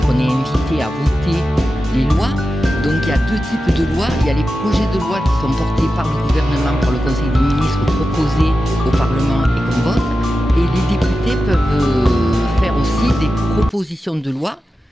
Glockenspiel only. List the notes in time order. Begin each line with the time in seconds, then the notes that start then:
0.05 A5
0.28 C#6
0.54 D6
0.81 A6
2.10 D6
2.38 F#6
2.65 G6
2.91 G6
4.23 A5
4.48 C#6
4.75 A5
5.02 B5
5.29 C#6
5.80 C#6
6.05 D6
6.83 F#6
7.07 F#6
7.35 E6
7.61 D6
7.88 C#6
8.40 C#6
8.80 D6
8.94 E6
9.40 E6
9.44 F6
9.99 C6
10.24 D6
11.04 F#6
11.30 F#6
11.54 E6
11.82 D6
12.05 C#6
12.59 C#6
12.98 D6
13.08 E6
13.37 D6
13.62 C#6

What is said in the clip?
qu'on est invité à voter les lois. Donc, il y a deux types de lois. Il y a les projets de loi qui sont portés par le gouvernement, par le Conseil des ministres, proposés au Parlement et qu'on vote. Et les députés peuvent euh, faire aussi des propositions de loi.